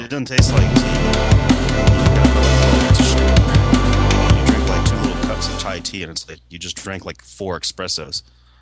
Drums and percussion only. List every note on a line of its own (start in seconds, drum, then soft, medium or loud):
0.38 kick loud
0.38 ride medium
0.48 snare soft
0.57 kick medium
0.57 ride medium
0.76 snare loud
0.76 ride medium
0.85 snare soft
0.95 ride medium
1.13 ride medium
1.31 kick loud
1.31 ride medium
1.49 snare loud
1.49 ride medium
1.60 snare soft
1.69 ride medium
1.87 kick loud
1.87 ride medium
1.98 snare soft
2.06 kick loud
2.06 ride medium
2.15 ride soft
2.24 snare loud
2.24 ride medium
2.35 snare soft
2.43 open hi-hat medium
2.62 ride medium
2.72 snare medium
2.81 snare soft
2.81 ride medium
2.90 kick medium
2.99 snare loud
2.99 ride medium
3.09 snare soft
3.18 ride medium
3.28 ride soft
3.36 kick loud
3.36 ride medium
3.46 snare soft
3.54 kick loud
3.54 ride medium
3.73 snare loud
3.73 ride medium
3.84 snare soft
3.93 ride medium
4.10 ride medium
4.30 kick loud
4.30 ride medium
4.48 snare loud
4.48 ride medium
4.58 snare soft
4.67 ride medium
4.86 kick medium
4.86 ride medium
5.04 snare medium
5.04 ride medium
5.14 snare soft
5.23 snare loud
5.23 ride medium
5.33 snare soft
5.41 open hi-hat medium
5.60 ride medium
5.69 snare medium
5.78 snare medium
5.78 ride medium
5.84 snare medium
5.84 ride medium
5.88 snare loud
5.88 ride medium
5.97 snare loud
5.97 ride medium
6.07 snare soft
6.16 ride medium
6.26 ride soft